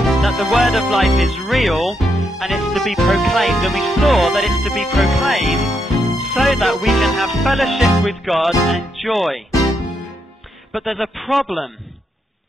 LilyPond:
<<
  \new Staff \with { instrumentName = "Violin section" } { \time 4/4 \key f \minor \tempo 4 = 123 c'''2 des'''8 c'''8 bes''4 | aes''2 bes''2 | c'''2 des'''2 | c'''2 bes''2 |
<f'' aes'' c'''>8 r4 <f'' aes'' c'''>8 r4. <g'' bes'' c'''>8 | aes''8 r2. r8 | }
  \new Staff \with { instrumentName = "Bandoneon" } { \time 4/4 \key f \minor << { g'8 e'4 r2 r8 | r4 aes'8 g'8 c''8 bes'8 aes'8 g'8 | aes'8 g'8 f'8 c'8 des'8 f'8 c'8. r16 | r4 aes'8 bes'8 c''8 g'8 e'8 f'8 |
<c' f' aes'>8 r4 <c' f' aes'>8 r4. <c' e' g'>8 | r1 | } \\ { <c' e'>8 <g c'>2 r4. | r2 f'2 | f'2 <f aes>4 <f aes>4 | r2 <e' g'>4. <aes c'>8 |
r1 | r1 | } >> }
  \new Staff \with { instrumentName = "String section" } { \time 4/4 \key f \minor <c' e' g'>8 r8 <c' e' g'>8 r8 <c' e' g'>8 r8 <c' e' g'>8 r8 | <aes f' g'>8 r8 <aes f' g'>8 r8 <bes d' f'>8 r8 <bes d' f'>8 r8 | <aes f' g'>8 r8 <aes f' g'>8 r8 <aes des' f'>8 r8 <aes des' f'>8 r8 | <bes des' aes'>8 r8 <bes des' aes'>8 r8 <bes c' e'>8 r8 <bes c' e'>8 r8 |
<aes c' f'>8 r4 <aes c' f'>8 r4. <bes c' e'>8 | <aes c' f'>8 r2. r8 | }
  \new Staff \with { instrumentName = "Grand piano" } { \clef bass \time 4/4 \key f \minor <c, c e g c' g'>8 r8 <g,, g, e g c' g'>8 r8 <c, c e g c' g'>8 r8 <g,, g, e g c' g'>8 r8 | <f, f aes c' g'>8 r8 <c, c f aes c' g'>8 r8 <bes,, bes, d f bes f'>8 r8 <f,, f, d f bes f'>8 r8 | <c, c g aes f'>8 r8 <c, c g aes f'>8 r8 <des, des f aes f'>8 r8 <aes,, aes, des f aes f'>8 r8 | <bes,, bes, des aes bes f'>8 r8 <f,, f, des aes bes f'>8 r8 <c, c g bes e'>8 r8 <g,, g, c g bes e'>8 r8 |
<c f aes>8 r4 <c f aes>8 r4. <c e g>8 | <f, aes c' f'>8 r2. r8 | }
  \new Staff \with { instrumentName = "Upright bass" } { \clef bass \time 4/4 \key f \minor c,8 r8 g,,8 r8 c,8 r8 g,,8 r8 | f,8 r8 c,8 r8 bes,,8 r8 f,,8 r8 | c,8 r8 c,8 r8 des,8 r8 aes,,8 r8 | bes,,8 r8 f,,8 r8 c,8 r8 g,,8 r8 |
f,8 r4 f,8 r4. c,8 | f,8 r2. r8 | }
>>